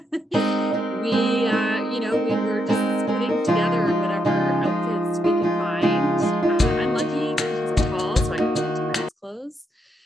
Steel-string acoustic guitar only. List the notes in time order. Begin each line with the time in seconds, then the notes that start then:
0.34 G#3 C4 D#4 A#4
0.73 G#3 C4 D#4 A#4
1.12 G#3 C4 D#4 A#4
1.51 G#3 C4 D#4 A#4
2.12 C4 D#4 A#4
2.29 G#3 C4 D#4 A#4
2.69 G#3 C4 D#4 A#4
3.07 G#3 C4 D#4 A#4
3.29 C4 D#4 A#4
3.47 C#3 F3 G#3 D#4 F4
3.86 F3 G#3 D#4 F4
4.25 C#3 F3 G#3 D#4 F4
4.64 F3 G#3 D#4 F4
5.24 G#3 D#4 F4
5.42 F3 G#3 D#4 F4
5.82 C#3 F3 G#3 D#4 F4
6.21 F3 G#3 D#4 F4
6.43 G#3 D#4 F4
6.60 D#3 A#3 D#4 F#4
6.99 D#3 A#3 D#4 F#4
7.38 D#3 A#3 D#4 F#4
7.77 D#3 A#3 D#4 F#4
8.38 A#3 D#4 F#4
8.55 D#3 A#3 D#4 F#4
8.94 D#3 A#3 D#4 F#4